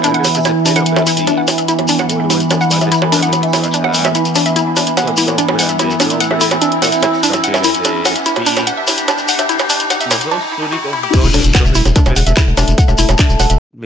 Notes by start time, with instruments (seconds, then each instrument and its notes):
Already playing: synth drone E3 E4, ambient pad B3 E4 E5 B5, riser
0.04 synth arpeggio sound D4, closed hi-hat, shekere
0.14 synth arpeggio sound F#5, closed hi-hat
0.24 open hi-hat, high bongo, shekere
0.35 synth arpeggio sound E5, closed hi-hat, shekere
0.45 synth arpeggio sound E4, closed hi-hat, high bongo, shekere
0.66 synth arpeggio sound D4, open hi-hat, shekere
0.76 synth arpeggio sound F#5, closed hi-hat, high bongo, shekere
0.86 closed hi-hat, shekere
0.96 synth arpeggio sound E5, high bongo, shekere
1.06 synth arpeggio sound E4, open hi-hat, shekere
1.17 closed hi-hat, shekere
1.27 synth drone B3, synth arpeggio sound D4, closed hi-hat, high bongo, shekere
1.37 synth arpeggio sound F#5
1.48 open hi-hat, high bongo, shekere
1.58 synth arpeggio sound E5, closed hi-hat, shekere
1.68 synth arpeggio sound E4, closed hi-hat, shekere
1.79 closed hi-hat, high bongo
1.88 synth arpeggio sound D4, open hi-hat, shekere
1.98 synth arpeggio sound F#5, high bongo, shekere
2.09 closed hi-hat, shekere
2.20 synth arpeggio sound E5
2.30 synth arpeggio sound E4, open hi-hat, high bongo, shekere
2.40 closed hi-hat, shekere
2.50 synth arpeggio sound D4, closed hi-hat, high bongo, shekere
2.61 synth arpeggio sound F#5, shekere
2.71 open hi-hat, shekere
2.81 synth arpeggio sound E5, closed hi-hat, high bongo, shekere
2.92 synth arpeggio sound E4, closed hi-hat, shekere
3.02 high bongo
3.12 synth arpeggio sound D4, open hi-hat, shekere
3.22 synth arpeggio sound F#5, closed hi-hat, shekere
3.32 closed hi-hat, high bongo, shekere
3.43 synth arpeggio sound E5, closed hi-hat
3.53 synth arpeggio sound E4, open hi-hat, high bongo, shekere
3.63 closed hi-hat, shekere
3.74 synth arpeggio sound D4, closed hi-hat, shekere
3.84 synth arpeggio sound F#5, high bongo
3.94 open hi-hat, shekere
4.04 synth arpeggio sound E5, closed hi-hat, high bongo, shekere
4.15 synth arpeggio sound E4, closed hi-hat, shekere
4.25 closed hi-hat, shekere
4.35 synth arpeggio sound D4, open hi-hat, high bongo, shekere
4.46 synth arpeggio sound E5, closed hi-hat, shekere
4.56 synth drone E4, synth arpeggio sound E4, closed hi-hat, shekere
4.76 synth arpeggio sound D4, open hi-hat, high bongo, shekere
4.87 closed hi-hat, shekere
4.97 synth arpeggio sound F#5, closed hi-hat, high bongo, shekere
5.07 synth arpeggio sound E5, closed hi-hat
5.17 synth arpeggio sound E4, open hi-hat, shekere
5.27 closed hi-hat, high bongo, shekere
5.38 synth arpeggio sound D4, closed hi-hat, shekere
5.49 high bongo
5.59 synth arpeggio sound F#5, open hi-hat, shekere
5.69 synth arpeggio sound E5, closed hi-hat, shekere
5.79 synth arpeggio sound E4, closed hi-hat, high bongo, shekere
5.90 shekere
6.00 synth arpeggio sound D4, open hi-hat, high bongo, shekere
6.10 closed hi-hat, shekere
6.20 synth arpeggio sound F#5, closed hi-hat, shekere
6.31 synth arpeggio sound E5, high bongo
6.41 synth arpeggio sound E4, open hi-hat, shekere
6.51 closed hi-hat, high bongo, shekere
6.62 synth arpeggio sound D4, closed hi-hat, shekere
6.72 closed hi-hat
6.82 synth arpeggio sound F#5, open hi-hat, high bongo, shekere
6.92 synth arpeggio sound E5, closed hi-hat, shekere
7.02 synth arpeggio sound E4, closed hi-hat, high bongo, shekere
7.23 synth arpeggio sound D4, open hi-hat, shekere
7.33 closed hi-hat, high bongo, shekere
7.44 synth arpeggio sound F#5, closed hi-hat, shekere
7.54 synth arpeggio sound E5, high bongo, shekere
7.64 synth arpeggio sound E4, open hi-hat, shekere
7.74 closed hi-hat, shekere
7.84 synth arpeggio sound D4, synth drone G4, closed hi-hat, high bongo, shekere
8.05 synth arpeggio sound F#5, open hi-hat, high bongo, shekere
8.15 synth arpeggio sound E5, closed hi-hat, shekere
8.26 synth arpeggio sound E4, closed hi-hat, shekere
8.36 closed hi-hat, high bongo
8.46 synth arpeggio sound D4, open hi-hat, shekere
8.57 closed hi-hat, high bongo, shekere
8.67 synth arpeggio sound F#5, closed hi-hat, shekere
8.77 synth arpeggio sound E5
8.87 synth arpeggio sound E4, open hi-hat, high bongo, shekere
8.98 closed hi-hat, shekere
9.08 synth arpeggio sound D4, closed hi-hat, high bongo, shekere
9.18 shekere
9.28 synth arpeggio sound F#5, open hi-hat, shekere
9.39 synth arpeggio sound E5, closed hi-hat, high bongo, shekere
9.49 synth arpeggio sound E4, closed hi-hat, shekere
9.59 closed hi-hat, high bongo, shekere
9.69 synth arpeggio sound D4, open hi-hat, shekere
9.80 closed hi-hat, shekere
9.90 synth arpeggio sound F#5, closed hi-hat, high bongo, shekere
10.01 synth arpeggio sound E5, closed hi-hat, shekere
10.11 synth arpeggio sound E4, open hi-hat, high bongo, shekere
10.21 closed hi-hat, shekere
10.31 synth arpeggio sound D4
10.52 synth arpeggio sound E4
10.62 synth arpeggio sound D4
10.72 synth arpeggio sound F#4
10.93 synth arpeggio sound E4
11.03 synth arpeggio sound G4
11.13 synth drone A3 A4, synth arpeggio sound E4, kick, closed hi-hat, crash, impact, shekere
11.24 analog synth bass E1, shekere
11.33 analog synth bass E1, synth arpeggio sound D4, open hi-hat, high bongo, shekere
11.44 analog synth bass E1, closed hi-hat, shekere
11.54 synth arpeggio sound F#5, kick, clap, closed hi-hat, high bongo, shekere
11.65 analog synth bass E1, synth arpeggio sound E5, shekere
11.74 analog synth bass E1, synth arpeggio sound E4, open hi-hat, shekere
11.85 analog synth bass E1, closed hi-hat, high bongo, shekere
11.96 synth arpeggio sound D4, kick, closed hi-hat, shekere
12.06 analog synth bass E1, closed hi-hat, high bongo, shekere
12.16 analog synth bass E1, synth arpeggio sound F#5, open hi-hat, shekere
12.27 analog synth bass E1, synth arpeggio sound E5, closed hi-hat, shekere
12.37 synth arpeggio sound E4, kick, clap, closed hi-hat, high bongo, shekere
12.47 analog synth bass E1
12.57 analog synth bass E1, synth arpeggio sound D4, open hi-hat, high bongo, shekere
12.68 analog synth bass E1, closed hi-hat, shekere
12.78 synth arpeggio sound F#5, kick, closed hi-hat, shekere
12.88 analog synth bass E1, synth arpeggio sound E5, high bongo, shekere
12.98 analog synth bass E1, synth arpeggio sound E4, open hi-hat, shekere
13.09 analog synth bass E1, closed hi-hat, high bongo, shekere
13.18 synth arpeggio sound D4, kick, clap, closed hi-hat, shekere
13.29 analog synth bass E1, shekere
13.39 analog synth bass E1, synth arpeggio sound F#5, open hi-hat, high bongo, shekere
13.50 analog synth bass E1, synth arpeggio sound E5, closed hi-hat, shekere